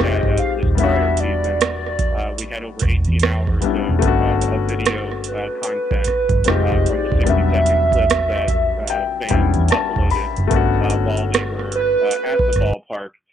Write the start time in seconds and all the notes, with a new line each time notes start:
Already playing: G#3 C4 F4
0.00 F1 D#4 G4 D#5
0.23 G1, kick
0.38 F5, closed hi-hat
0.63 D#1, kick
0.75 G3 B3, closed hi-hat
0.79 E1 D4 E4 E5
0.83 F#4
1.17 D5, closed hi-hat
1.44 closed hi-hat
1.61 cross-stick, closed hi-hat
1.86 cross-stick
1.99 kick, closed hi-hat
2.38 closed hi-hat
2.79 E1, kick, cross-stick, closed hi-hat
3.05 E2, closed hi-hat
3.20 cross-stick, closed hi-hat
3.47 kick
3.61 G3 B3 C#4 D4, muted fingered electric bass stroke, closed hi-hat
3.65 E4
3.89 E1
3.99 A3 B3, kick, closed hi-hat
4.03 G1 C#4 D4
4.08 F#4
4.42 closed hi-hat
4.69 closed hi-hat
4.86 cross-stick, closed hi-hat
5.12 cross-stick
5.24 B4, closed hi-hat
5.63 closed hi-hat
5.91 kick
6.04 muted fingered electric bass stroke, cross-stick, closed hi-hat
6.29 G1, kick, closed hi-hat
6.44 F1 G3 C4 D#4 F4, cross-stick, closed hi-hat
6.49 G#3 G4 D#5
6.72 F1, kick
6.86 D5, closed hi-hat
7.12 D#1, kick
7.23 G3 B3, closed hi-hat
7.28 E1 C#4 D4 E5
7.32 F#3
7.66 closed hi-hat
7.92 kick, closed hi-hat
8.10 cross-stick, closed hi-hat
8.36 cross-stick
8.48 E5, kick, closed hi-hat
8.87 G5, closed hi-hat
9.29 E1 G3 B3 C#4 D4 G5, kick, closed hi-hat
9.33 E4
9.54 E2, closed hi-hat
9.68 A5, muted fingered electric bass stroke, cross-stick, closed hi-hat
9.96 E1, kick
10.10 B5, open hi-hat
10.36 F#1, closed hi-hat
10.47 A3 B3, kick, closed hi-hat
10.52 G1 C#4 D4
10.56 F#4
10.90 closed hi-hat
11.17 closed hi-hat
11.34 cross-stick, closed hi-hat
11.59 cross-stick
11.72 B4, closed hi-hat
12.11 closed hi-hat
12.39 kick
12.53 G1, cross-stick, closed hi-hat